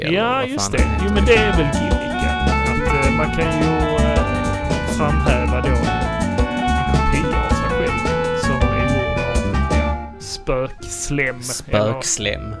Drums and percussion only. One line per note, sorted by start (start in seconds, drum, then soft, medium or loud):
0.78 kick medium
0.78 closed hi-hat medium
0.78 high conga medium
0.78 low agogo medium
0.78 maracas medium
0.98 closed hi-hat soft
0.98 low conga medium
1.17 closed hi-hat soft
1.17 low agogo medium
1.26 high conga medium
1.26 low conga soft
1.26 maracas medium
1.35 snare medium
1.35 closed hi-hat medium
1.35 low conga medium
1.35 low agogo medium
1.54 kick medium
1.54 closed hi-hat medium
1.64 low conga soft
1.64 maracas soft
1.73 closed hi-hat soft
1.73 high conga medium
1.73 low conga medium
1.73 low agogo medium
1.73 maracas medium
1.83 low conga soft
1.91 kick medium
1.91 closed hi-hat medium
2.01 low conga soft
2.01 maracas soft
2.10 closed hi-hat soft
2.10 low conga medium
2.10 low agogo medium
2.21 high conga medium
2.21 low conga soft
2.21 maracas medium
2.29 closed hi-hat medium
2.29 low conga soft
2.29 low agogo medium
2.39 low conga soft
2.39 maracas soft
2.47 snare medium
2.47 closed hi-hat medium
2.47 low conga medium
2.57 maracas soft
2.66 closed hi-hat soft
2.66 high conga medium
2.66 maracas medium
2.75 maracas soft
2.85 closed hi-hat soft
2.85 low agogo medium
2.94 maracas soft
3.03 kick medium
3.03 closed hi-hat medium
3.03 high conga medium
3.03 low agogo medium
3.03 maracas medium
3.23 closed hi-hat soft
3.23 low conga medium
3.42 closed hi-hat soft
3.42 low agogo medium
3.51 high conga medium
3.51 low conga soft
3.51 maracas medium
3.61 snare medium
3.61 closed hi-hat medium
3.61 low conga medium
3.61 low agogo medium
3.80 kick medium
3.80 closed hi-hat soft
3.89 low conga soft
3.89 maracas soft
3.98 closed hi-hat medium
3.98 high conga medium
3.98 low conga medium
3.98 low agogo medium
3.98 maracas medium
4.08 low conga soft
4.08 maracas soft
4.16 kick medium
4.16 closed hi-hat medium
4.27 low conga soft
4.27 maracas soft
4.35 closed hi-hat medium
4.35 low conga medium
4.35 low agogo medium
4.44 high conga medium
4.44 low conga soft
4.44 maracas medium
4.53 closed hi-hat medium
4.53 low conga soft
4.53 low agogo medium
4.63 low conga soft
4.63 maracas soft
4.71 snare medium
4.71 closed hi-hat medium
4.71 low conga medium
4.83 maracas soft
4.90 closed hi-hat soft
4.90 high conga medium
4.90 maracas medium
5.08 closed hi-hat soft
5.08 low conga medium
5.08 low agogo medium
5.19 maracas soft
5.26 kick medium
5.26 closed hi-hat medium
5.26 high conga medium
5.26 low agogo medium
5.26 maracas medium
5.46 closed hi-hat soft
5.46 low conga medium
5.66 closed hi-hat soft
5.66 low agogo medium
5.73 high conga medium
5.73 low conga soft
5.73 maracas medium
5.81 snare medium
5.81 closed hi-hat medium
5.81 low conga medium
5.81 low agogo medium
6.02 kick medium
6.02 closed hi-hat soft
6.11 low conga soft
6.11 maracas soft
6.19 closed hi-hat soft
6.19 high conga medium
6.19 low conga medium
6.19 low agogo medium
6.19 maracas medium
6.30 low conga soft
6.30 maracas soft
6.38 kick medium
6.38 closed hi-hat medium
6.50 maracas soft
6.57 closed hi-hat soft
6.57 low conga medium
6.57 low agogo medium
6.67 high conga medium
6.67 low conga soft
6.67 maracas medium
6.75 closed hi-hat soft
6.75 low conga soft
6.75 low agogo medium
6.86 low conga soft
6.86 maracas soft
6.94 snare medium
6.94 closed hi-hat medium
6.94 low conga medium
7.06 maracas soft
7.12 closed hi-hat soft
7.12 high conga medium
7.12 maracas medium
7.24 maracas soft
7.31 closed hi-hat soft
7.31 low conga medium
7.31 low agogo medium
7.43 maracas soft
7.49 kick medium
7.49 closed hi-hat medium
7.49 high conga medium
7.49 low agogo medium
7.49 maracas medium
7.61 maracas soft
7.69 closed hi-hat soft
7.69 low conga medium
7.78 low conga soft
7.88 closed hi-hat soft
7.88 low agogo medium
7.88 maracas soft
7.96 high conga medium
7.96 maracas medium
8.05 snare medium
8.05 closed hi-hat medium
8.05 low conga medium
8.05 low agogo medium
8.24 closed hi-hat medium
8.24 low conga soft
8.33 low conga soft
8.33 maracas soft
8.42 closed hi-hat soft
8.42 high conga medium
8.42 low conga medium
8.42 low agogo medium
8.42 maracas medium
8.52 low conga soft
8.52 maracas soft
8.61 kick medium
8.72 low conga soft
8.80 kick soft
8.80 low conga medium
8.80 low agogo medium
8.88 high conga medium
8.88 maracas medium
8.99 low agogo medium
9.16 snare medium
9.16 low conga medium
9.16 maracas soft
9.35 kick medium
9.35 high conga medium
9.35 maracas medium
9.45 low conga soft
9.53 snare medium
9.53 low conga medium
9.53 low agogo medium
9.62 maracas soft
9.71 snare medium
9.71 floor tom medium
9.71 high conga medium
9.71 low agogo medium
9.71 maracas medium